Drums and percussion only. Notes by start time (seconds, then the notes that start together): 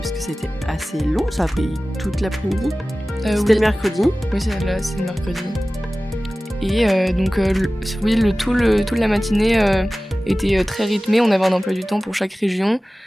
0.05 closed hi-hat
0.24 closed hi-hat
0.29 closed hi-hat
0.33 closed hi-hat
0.38 closed hi-hat
0.43 closed hi-hat
0.62 kick, closed hi-hat
0.71 cross-stick
0.81 clap, closed hi-hat
1.00 kick, closed hi-hat
1.19 kick, closed hi-hat
1.28 cross-stick
1.38 kick, closed hi-hat
1.42 closed hi-hat
1.47 clap, closed hi-hat
1.52 closed hi-hat
1.57 kick, closed hi-hat
1.76 closed hi-hat
1.95 closed hi-hat
2.04 closed hi-hat
2.14 kick, closed hi-hat
2.23 cross-stick
2.33 clap, closed hi-hat
2.52 kick, closed hi-hat
2.58 closed hi-hat
2.64 closed hi-hat
2.70 closed hi-hat
2.80 cross-stick
2.89 closed hi-hat
3.09 closed hi-hat
3.27 closed hi-hat, open hi-hat
3.32 closed hi-hat
3.37 closed hi-hat
3.42 closed hi-hat
3.46 closed hi-hat
3.53 closed hi-hat
3.59 closed hi-hat
3.65 kick, closed hi-hat
3.84 clap, closed hi-hat
4.03 kick, closed hi-hat
4.22 kick, closed hi-hat
4.32 cross-stick
4.41 kick, closed hi-hat
4.51 clap
4.60 kick, closed hi-hat
4.79 closed hi-hat
4.98 closed hi-hat
5.08 closed hi-hat
5.17 kick, closed hi-hat
5.27 cross-stick
5.36 clap, closed hi-hat
5.55 kick, closed hi-hat
5.62 closed hi-hat
5.68 closed hi-hat
5.74 closed hi-hat
5.84 cross-stick
5.93 closed hi-hat
6.12 closed hi-hat
6.31 closed hi-hat
6.36 closed hi-hat
6.41 closed hi-hat
6.45 closed hi-hat
6.50 closed hi-hat
6.69 kick, closed hi-hat
6.79 cross-stick
6.88 clap, closed hi-hat
7.07 kick, closed hi-hat
7.26 kick, closed hi-hat
7.36 cross-stick
7.45 kick, closed hi-hat
7.50 closed hi-hat
7.55 clap, closed hi-hat
7.59 closed hi-hat
7.64 kick, closed hi-hat
7.83 closed hi-hat
8.02 closed hi-hat
8.12 closed hi-hat
8.21 kick, closed hi-hat
8.31 cross-stick
8.40 clap, closed hi-hat
8.59 kick, closed hi-hat
8.65 closed hi-hat
8.72 closed hi-hat
8.78 closed hi-hat
8.88 cross-stick
8.97 closed hi-hat
9.16 closed hi-hat
9.35 closed hi-hat, open hi-hat
9.40 closed hi-hat
9.45 closed hi-hat
9.49 closed hi-hat
9.54 closed hi-hat
9.60 closed hi-hat
9.67 closed hi-hat
9.73 kick, closed hi-hat
9.92 clap, closed hi-hat
10.11 kick, closed hi-hat
10.30 kick, closed hi-hat
10.40 cross-stick
10.49 kick, closed hi-hat
10.59 clap
10.68 closed hi-hat
10.87 closed hi-hat
11.06 closed hi-hat
11.15 closed hi-hat
11.25 closed hi-hat
11.44 clap, closed hi-hat
11.63 closed hi-hat
11.69 closed hi-hat
11.76 closed hi-hat
11.82 closed hi-hat
12.01 closed hi-hat